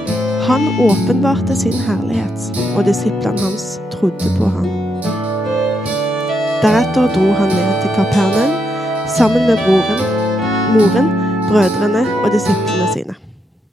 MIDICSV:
0, 0, Header, 1, 6, 480
1, 0, Start_track
1, 0, Tempo, 826446
1, 42, Time_signature, 6, 3, 24, 8
1, 7525, End_track
2, 0, Start_track
2, 0, Title_t, "Fiddle"
2, 0, Program_c, 0, 110
2, 44, Note_on_c, 0, 72, 84
2, 287, Note_on_c, 0, 69, 91
2, 295, Note_off_c, 0, 72, 0
2, 517, Note_off_c, 0, 69, 0
2, 3163, Note_on_c, 0, 72, 83
2, 3395, Note_off_c, 0, 72, 0
2, 3402, Note_on_c, 0, 74, 83
2, 3651, Note_on_c, 0, 76, 86
2, 3660, Note_off_c, 0, 74, 0
2, 3879, Note_off_c, 0, 76, 0
2, 3885, Note_on_c, 0, 79, 89
2, 5297, Note_off_c, 0, 79, 0
2, 5325, Note_on_c, 0, 76, 93
2, 5563, Note_on_c, 0, 74, 97
2, 5572, Note_off_c, 0, 76, 0
2, 5803, Note_on_c, 0, 72, 89
2, 5812, Note_off_c, 0, 74, 0
2, 6033, Note_off_c, 0, 72, 0
2, 6042, Note_on_c, 0, 66, 103
2, 6273, Note_off_c, 0, 66, 0
2, 7525, End_track
3, 0, Start_track
3, 0, Title_t, "Accordion"
3, 0, Program_c, 1, 21
3, 2923, Note_on_c, 1, 62, 84
3, 4842, Note_on_c, 1, 64, 97
3, 4897, Note_off_c, 1, 62, 0
3, 5555, Note_on_c, 1, 67, 100
3, 5581, Note_off_c, 1, 64, 0
3, 5797, Note_on_c, 1, 69, 105
3, 5803, Note_off_c, 1, 67, 0
3, 6974, Note_off_c, 1, 69, 0
3, 6992, Note_on_c, 1, 71, 110
3, 7237, Note_on_c, 1, 69, 116
3, 7242, Note_off_c, 1, 71, 0
3, 7525, Note_off_c, 1, 69, 0
3, 7525, End_track
4, 0, Start_track
4, 0, Title_t, "Harmonium"
4, 0, Program_c, 2, 20
4, 0, Note_on_c, 2, 69, 74
4, 36, Note_on_c, 2, 61, 65
4, 39, Note_on_c, 2, 54, 64
4, 40, Note_on_c, 2, 45, 67
4, 1462, Note_off_c, 2, 69, 0
4, 1465, Note_off_c, 2, 61, 0
4, 1466, Note_off_c, 2, 54, 0
4, 1467, Note_off_c, 2, 45, 0
4, 1488, Note_on_c, 2, 62, 65
4, 1488, Note_on_c, 2, 71, 77
4, 1490, Note_on_c, 2, 54, 67
4, 2910, Note_off_c, 2, 71, 0
4, 2911, Note_off_c, 2, 54, 0
4, 2921, Note_on_c, 2, 52, 74
4, 2923, Note_on_c, 2, 69, 80
4, 5774, Note_off_c, 2, 52, 0
4, 5777, Note_off_c, 2, 62, 0
4, 5793, Note_on_c, 2, 45, 82
4, 5795, Note_on_c, 2, 54, 72
4, 5795, Note_on_c, 2, 61, 69
4, 7216, Note_off_c, 2, 69, 0
4, 7221, Note_off_c, 2, 45, 0
4, 7222, Note_off_c, 2, 54, 0
4, 7222, Note_off_c, 2, 61, 0
4, 7230, Note_on_c, 2, 69, 81
4, 7231, Note_on_c, 2, 52, 72
4, 7231, Note_on_c, 2, 62, 68
4, 7525, Note_off_c, 2, 52, 0
4, 7525, Note_off_c, 2, 62, 0
4, 7525, Note_off_c, 2, 69, 0
4, 7525, End_track
5, 0, Start_track
5, 0, Title_t, "Steel-string acoustic guitar"
5, 0, Program_c, 3, 25
5, 42, Note_on_c, 3, 45, 79
5, 45, Note_on_c, 3, 57, 62
5, 288, Note_on_c, 3, 61, 57
5, 522, Note_on_c, 3, 54, 63
5, 762, Note_on_c, 3, 42, 61
5, 1002, Note_off_c, 3, 42, 0
5, 1004, Note_on_c, 3, 43, 64
5, 1233, Note_off_c, 3, 45, 0
5, 1240, Note_on_c, 3, 45, 64
5, 1243, Note_off_c, 3, 43, 0
5, 1454, Note_off_c, 3, 54, 0
5, 1455, Note_off_c, 3, 57, 0
5, 1457, Note_off_c, 3, 61, 0
5, 1481, Note_off_c, 3, 45, 0
5, 1485, Note_on_c, 3, 47, 77
5, 1491, Note_on_c, 3, 50, 67
5, 1494, Note_on_c, 3, 59, 64
5, 1497, Note_on_c, 3, 62, 65
5, 1501, Note_on_c, 3, 66, 72
5, 1725, Note_off_c, 3, 62, 0
5, 1727, Note_on_c, 3, 62, 53
5, 1959, Note_off_c, 3, 50, 0
5, 1963, Note_off_c, 3, 47, 0
5, 1966, Note_on_c, 3, 50, 60
5, 2440, Note_on_c, 3, 42, 62
5, 2686, Note_off_c, 3, 66, 0
5, 2693, Note_on_c, 3, 66, 66
5, 2892, Note_off_c, 3, 42, 0
5, 2898, Note_off_c, 3, 59, 0
5, 2898, Note_off_c, 3, 66, 0
5, 2927, Note_on_c, 3, 45, 72
5, 2930, Note_on_c, 3, 57, 63
5, 3168, Note_off_c, 3, 62, 0
5, 3170, Note_on_c, 3, 62, 54
5, 3392, Note_off_c, 3, 50, 0
5, 3399, Note_on_c, 3, 50, 65
5, 3404, Note_off_c, 3, 45, 0
5, 3879, Note_on_c, 3, 40, 63
5, 4121, Note_on_c, 3, 64, 68
5, 4335, Note_off_c, 3, 62, 0
5, 4355, Note_on_c, 3, 45, 78
5, 4357, Note_off_c, 3, 57, 0
5, 4359, Note_off_c, 3, 40, 0
5, 4359, Note_on_c, 3, 57, 70
5, 4598, Note_on_c, 3, 59, 55
5, 4720, Note_off_c, 3, 59, 0
5, 4720, Note_on_c, 3, 62, 55
5, 4833, Note_off_c, 3, 50, 0
5, 4837, Note_off_c, 3, 45, 0
5, 4840, Note_on_c, 3, 50, 62
5, 5318, Note_on_c, 3, 40, 60
5, 5559, Note_off_c, 3, 64, 0
5, 5565, Note_on_c, 3, 64, 68
5, 5797, Note_off_c, 3, 40, 0
5, 5798, Note_off_c, 3, 50, 0
5, 5798, Note_off_c, 3, 62, 0
5, 5800, Note_on_c, 3, 45, 80
5, 5801, Note_off_c, 3, 64, 0
5, 5803, Note_off_c, 3, 57, 0
5, 5805, Note_on_c, 3, 57, 70
5, 6050, Note_on_c, 3, 61, 59
5, 6286, Note_on_c, 3, 54, 70
5, 6753, Note_off_c, 3, 45, 0
5, 6755, Note_on_c, 3, 45, 64
5, 7003, Note_on_c, 3, 66, 69
5, 7212, Note_off_c, 3, 66, 0
5, 7213, Note_off_c, 3, 54, 0
5, 7215, Note_off_c, 3, 61, 0
5, 7232, Note_off_c, 3, 57, 0
5, 7234, Note_off_c, 3, 45, 0
5, 7234, Note_on_c, 3, 55, 70
5, 7236, Note_on_c, 3, 45, 86
5, 7361, Note_off_c, 3, 55, 0
5, 7361, Note_on_c, 3, 57, 55
5, 7487, Note_on_c, 3, 62, 57
5, 7525, Note_off_c, 3, 45, 0
5, 7525, Note_off_c, 3, 57, 0
5, 7525, Note_off_c, 3, 62, 0
5, 7525, End_track
6, 0, Start_track
6, 0, Title_t, "Drums"
6, 41, Note_on_c, 9, 54, 90
6, 99, Note_off_c, 9, 54, 0
6, 162, Note_on_c, 9, 54, 27
6, 220, Note_off_c, 9, 54, 0
6, 517, Note_on_c, 9, 54, 99
6, 575, Note_off_c, 9, 54, 0
6, 876, Note_on_c, 9, 54, 28
6, 934, Note_off_c, 9, 54, 0
6, 995, Note_on_c, 9, 54, 90
6, 1053, Note_off_c, 9, 54, 0
6, 1238, Note_on_c, 9, 54, 30
6, 1296, Note_off_c, 9, 54, 0
6, 1474, Note_on_c, 9, 54, 101
6, 1532, Note_off_c, 9, 54, 0
6, 1959, Note_on_c, 9, 54, 106
6, 2017, Note_off_c, 9, 54, 0
6, 2436, Note_on_c, 9, 54, 88
6, 2494, Note_off_c, 9, 54, 0
6, 2559, Note_on_c, 9, 54, 27
6, 2617, Note_off_c, 9, 54, 0
6, 2917, Note_on_c, 9, 54, 84
6, 2975, Note_off_c, 9, 54, 0
6, 3041, Note_on_c, 9, 54, 27
6, 3099, Note_off_c, 9, 54, 0
6, 3401, Note_on_c, 9, 54, 93
6, 3459, Note_off_c, 9, 54, 0
6, 3759, Note_on_c, 9, 54, 26
6, 3817, Note_off_c, 9, 54, 0
6, 3874, Note_on_c, 9, 54, 79
6, 3932, Note_off_c, 9, 54, 0
6, 4118, Note_on_c, 9, 54, 26
6, 4176, Note_off_c, 9, 54, 0
6, 4355, Note_on_c, 9, 54, 84
6, 4413, Note_off_c, 9, 54, 0
6, 4475, Note_on_c, 9, 54, 24
6, 4533, Note_off_c, 9, 54, 0
6, 4836, Note_on_c, 9, 54, 90
6, 4894, Note_off_c, 9, 54, 0
6, 5198, Note_on_c, 9, 54, 25
6, 5256, Note_off_c, 9, 54, 0
6, 5314, Note_on_c, 9, 54, 76
6, 5372, Note_off_c, 9, 54, 0
6, 5555, Note_on_c, 9, 54, 27
6, 5613, Note_off_c, 9, 54, 0
6, 5793, Note_on_c, 9, 54, 83
6, 5851, Note_off_c, 9, 54, 0
6, 5911, Note_on_c, 9, 54, 28
6, 5969, Note_off_c, 9, 54, 0
6, 6268, Note_on_c, 9, 54, 92
6, 6326, Note_off_c, 9, 54, 0
6, 6633, Note_on_c, 9, 54, 26
6, 6691, Note_off_c, 9, 54, 0
6, 6750, Note_on_c, 9, 54, 86
6, 6808, Note_off_c, 9, 54, 0
6, 6991, Note_on_c, 9, 54, 26
6, 7049, Note_off_c, 9, 54, 0
6, 7232, Note_on_c, 9, 54, 85
6, 7290, Note_off_c, 9, 54, 0
6, 7525, End_track
0, 0, End_of_file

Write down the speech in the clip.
Han åpenbarte sin herlighet, og disiplene hans trodde på han. Deretter dro han ned til Kapernaum sammen med broren, moren, brødrene og disiplene sine.